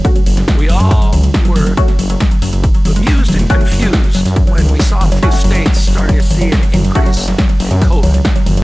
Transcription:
<<
  \new Staff \with { instrumentName = "Synth stab" } { \time 4/4 \key fis \minor \tempo 4 = 139 <a cis' fis'>8 r2. r8 | <a cis' fis'>8 r2. r8 | <a cis' fis'>8 r2. r8 | <a cis' fis'>8 r2. r8 |
<a cis' fis'>8 r2. r8 | }
  \new Staff \with { instrumentName = "Synth arpeggio sound" } { \clef bass \time 4/4 \key fis \minor fis16 fis16 fis16 fis16 fis16 fis16 fis16 fis16 fis16 fis16 fis16 fis16 fis16 fis16 fis16 fis16 | fis16 fis16 fis16 fis16 fis16 fis16 fis16 fis16 fis16 fis16 fis16 gis16 gis16 a16 fis16 a16 | fis16 fis16 fis16 fis16 fis16 fis16 fis16 fis16 fis16 fis16 fis16 fis16 fis16 fis16 fis16 fis16 | fis16 fis16 fis16 fis16 fis16 fis16 fis16 fis16 fis16 fis16 fis16 fis16 fis16 fis16 fis16 fis16 |
fis16 fis16 fis16 fis16 fis16 fis16 fis16 fis16 fis16 fis16 fis16 fis16 fis16 fis16 fis16 fis16 | }
  \new Staff \with { instrumentName = "Detuned saw bass" } { \clef bass \time 4/4 \key fis \minor r8 fis,,8 r8 fis,,16 fis,8 r16 cis,8 r8 fis,,8 | r8 fis,,8 r8 fis,,16 fis,,8 r16 fis,,8 r8 e,,8 | r8 fis,,8 r8 fis,,16 fis,8 r16 cis,8 r8 fis,,8 | r8 fis,,8 r8 fis,,16 fis,,8 r16 fis,,8 r8 fis,,8 |
r8 fis,,8 r8 fis,,16 fis,8 r16 cis,8 r8 fis,,8 | }
  \new DrumStaff \with { instrumentName = "Drums" } \drummode { \time 4/4 <hh bd cymr>16 <hh cymr>16 <hho cymr>16 <hh cymr sn>16 <hh bd cymr sn>16 <hh cymr>16 <hho cymr>16 <hh cymr>16 <hh bd cymr>16 <hh cymr>16 <hho cymr toml>16 <hh cymr>16 <hh bd cymr sn>16 <hh cymr>16 <hho cymr toml>16 <hh cymr>16 | <hh bd cymr>16 <hh cymr sn>16 <hho cymr>16 <hh cymr>16 <hh bd cymr sn>16 <hh cymr>16 <hho cymr>16 <hh cymr>16 <hh bd cymr>16 <hh cymr>16 <hho cymr toml>16 <hh cymr>16 <hh bd cymr sn>16 <hh cymr>16 <hho cymr toml>16 <hh cymr>16 | <hh bd cymr>16 <hh cymr>16 <hho cymr>16 <hh cymr sn>16 <hh bd cymr sn>16 <hh cymr>16 <hho cymr>16 <hh cymr>16 <hh bd cymr>16 <hh cymr>16 <hho cymr toml>16 <hh cymr>16 <hh bd cymr sn>16 <hh cymr>16 <hho cymr toml>16 <hh cymr>16 | <hh bd cymr>16 <hh cymr sn>16 <hho cymr>16 <hh cymr>16 <hh bd cymr sn>16 <hh cymr>16 <hho cymr>16 <hh cymr>16 <hh bd cymr>16 <hh cymr>16 <hho cymr toml>16 <hh cymr>16 <hh bd cymr sn>16 <hh cymr>16 <hho cymr toml>16 <hh cymr>16 |
<hh bd cymr>16 <hh cymr>16 <hho cymr>16 <hh cymr sn>16 <hh bd cymr sn>16 <hh cymr>16 <hho cymr>16 <hh cymr>16 <hh bd cymr>16 <hh cymr>16 <hho cymr toml>16 <hh cymr>16 <hh bd cymr sn>16 <hh cymr>16 <hho cymr toml>16 <hh cymr>16 | }
>>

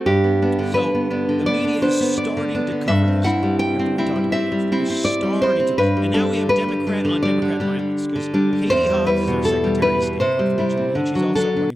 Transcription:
\new Staff \with { instrumentName = "Nylon-string guitar" } { \time 4/4 \key g \major \tempo 4 = 82 << { g'4 b'4 d''8 c''8 d''4 | e''8 fis''8 g''4 e''4 d''8 c''8 | b'8 a'8 b'4 d''8 r4. | c''8 b'8 a'8 b'8 c''4. a'8 | } \\ { g,16 b16 <b d'>16 d8 b16 <b d'>16 d16 b16 d16 <b d'>16 b8 d16 <b d'>16 b16 | g,16 c'16 <c' e'>16 g8 c'16 <c' e'>16 g16 c'16 g16 <c' e'>16 c'8 g16 <c' e'>16 c'16 | g,16 g16 <g d'>16 d8 g16 <g d'>16 d16 g16 d16 <g d'>16 g8 d16 <g d'>16 g16 | e,16 g16 <g e'>16 b,8 g16 <g e'>16 b,16 c16 g16 <g e'>16 c'16 d16 fis16 <fis d'>16 d'16 | } >> }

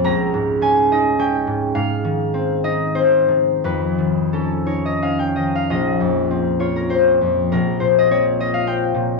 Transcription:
\new Staff \with { instrumentName = "Harp" } { \time 3/4 \key bes \dorian \tempo 4 = 100 << { <des'' f'' aes'' bes''>4 aes''8 ees''8 g''4 | f''4. ees''8 c''4 | ces''4 a'8 cis''16 ees''16 f''16 g''16 ees''16 f''16 | ees''4. des''16 bes'16 c''4 |
bes'8 c''16 ees''16 des''8 ees''16 f''16 g''4 | } \\ { <des, f'>8 aes,8 des'8 ees'8 des'8 aes,8 | aes,8 ees8 c'8 ees'8 c'8 ees8 | f,8 ees8 cis'8 ees'8 cis'8 ees8 | bes,,8 f,8 c'8 f'8 c'8 f,8 |
bes,,8 bes,8 c'8 f'8 c'8 bes,8 | } >> }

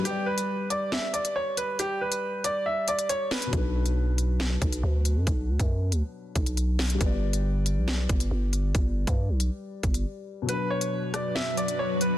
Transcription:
<<
  \new Staff \with { instrumentName = "Upright piano" } { \time 4/4 \key g \lydian \tempo 4 = 138 g'8 b'4 d''8 e''8 d''8 cis''8 b'8 | g'8 b'4 d''8 e''8 d''8 cis''8 b'8 | r1 | r1 |
r1 | r1 | b'8 cis''4 d''8 e''8 d''8 cis''8 b'8 | }
  \new Staff \with { instrumentName = "Grand piano" } { \time 4/4 \key g \lydian <g g' b' d''>1~ | <g g' b' d''>1 | <b, fis d' b'>1~ | <b, fis d' b'>1 |
<g g' b' d''>1~ | <g g' b' d''>1 | <b, fis d' b'>1 | }
  \new Staff \with { instrumentName = "Ambient pad" } { \time 4/4 \key g \lydian r1 | r1 | r1 | r1 |
r1 | r1 | <fis d' b'>1 | }
  \new Staff \with { instrumentName = "808-style bass" } { \clef bass \time 4/4 \key g \lydian r1 | r1 | b,,2~ b,,8 b,,8 d,8. fis,16 | b,,8 d,16 fis,8. d,16 r8. b,,4. |
g,,4.~ g,,16 b,,8. g,,8 g,,4 | g,,8. g,8 b,,8 r8. g,,8 r4 | r1 | }
  \new DrumStaff \with { instrumentName = "Drums" } \drummode { \time 4/4 hh8. hh16 r8 hh8 sn8 hh16 hh16 r8 hh8 | hh8. hh16 r8 hh8 r8 hh16 hh16 hh8 <hho sn>16 hh16 | <hh bd>8. hh16 r8 hh8 sn8 <hh bd>16 hh16 r8 hh8 | <hh bd>8. <hh bd>16 r8 hh8 r8 <hh bd>16 hh16 hh8 <hho sn>16 hh16 |
<hh bd>8. hh16 r8 hh8 sn8 <hh bd>16 hh16 r8 hh8 | <hh bd>8. <hh bd>16 r8 hh8 r8 <hh bd>16 hh16 r4 | hh8. hh16 r8 <hh ss>8 sn8 hh16 hh16 r8 hh8 | }
>>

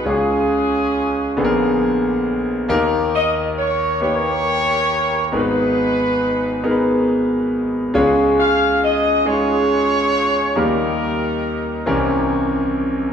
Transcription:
<<
  \new Staff \with { instrumentName = "Horn section" } { \time 6/8 \key gis \minor \tempo 4. = 46 <cis' eis' gis'>2 r4 | r8 dis''8 cis''8 <g' ais' cis''>4. | <dis' gis' b'>2 r4 | \key des \major r8 f''8 ees''8 <f' aes' des''>4. |
<ees' g' bes'>2 r4 | }
  \new Staff \with { instrumentName = "Grand piano" } { \time 6/8 \key gis \minor <gis cis' eis' gis'>4~ <gis cis' eis' gis'>16 r16 <d b gis' a' ais'>4~ <d b gis' a' ais'>16 r16 | <ais dis' g' ais'>4~ <ais dis' g' ais'>16 r16 <ais dis' g' b' cis''>4~ <ais dis' g' b' cis''>16 r16 | <b dis' gis' ais' b'>4~ <b dis' gis' ais' b'>16 r16 <b dis' gis' ais' b'>4~ <b dis' gis' ais' b'>16 r16 | \key des \major <aes des' f' aes' des''>4~ <aes des' f' aes' des''>16 r16 <aes des' ees' f' aes' des''>4~ <aes des' ees' f' aes' des''>16 r16 |
<g bes ees' g' bes'>4~ <g bes ees' g' bes'>16 r16 <e c' des' g' bes'>4~ <e c' des' g' bes'>16 r16 | }
  \new Staff \with { instrumentName = "Grand piano" } { \clef bass \time 6/8 \key gis \minor <cis, cis>4. <ais,, ais,>4. | <dis, dis>2. | <gis,, gis,>2. | \key des \major <des, des>2. |
<ees, ees>4. <c, c>4. | }
>>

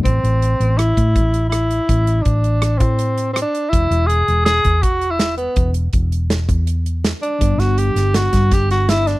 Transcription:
<<
  \new Staff \with { instrumentName = "Tenor saxophone" } { \time 5/4 \key a \dorian \tempo 4 = 163 c'2 e'2 e'4~ | e'4 d'4. c'4. c'16 d'8. | e'4 gis'4 gis'4 fis'8. e'8. b8~ | b8 r1 d'8~ |
d'8 fis'8 g'4 fis'4 g'8 fis'8 e'8 d'8 | }
  \new Staff \with { instrumentName = "Tine electric piano" } { \time 5/4 \key a \dorian r1 r4 | r1 r4 | r1 r4 | r1 r4 |
<d g b d'>1~ <d g b d'>4 | }
  \new Staff \with { instrumentName = "Fingered electric bass" } { \clef bass \time 5/4 \key a \dorian a,,8 a,,4 a,,4 a,8 a,,2 | a,,4 a,,4. a,2 r8 | e,,8 e,,4 e,,4 e,8 e,,2 | e,,4 e,,4. e,2 r8 |
g,,8 g,,4 g,,4 g,8 g,,2 | }
  \new DrumStaff \with { instrumentName = "Drums" } \drummode { \time 5/4 <hh bd>8 hh8 hh8 hh8 <hh ss>8 <hh bd>8 <hh bd>8 hh8 <hh ss>8 hh8 | <hh bd>8 hh8 <hh bd>8 hh8 <hh ss>8 <hh bd>8 hh8 hh8 <hh ss>8 hh8 | <hh bd>8 hh8 hh8 hh8 <hh sn>8 <hh bd>8 <hh bd>8 hh8 <hh sn>8 hh8 | <hh bd>8 hh8 <hh bd>8 hh8 <hh sn>8 <hh bd>8 hh8 hh8 <hh sn>8 hh8 |
<hh bd>8 <hh sn>8 hh8 <hh sn>8 <hh sn>8 <hh bd sn>8 <hh bd sn>8 <hh sn>8 <hh sn>8 <hh sn>8 | }
>>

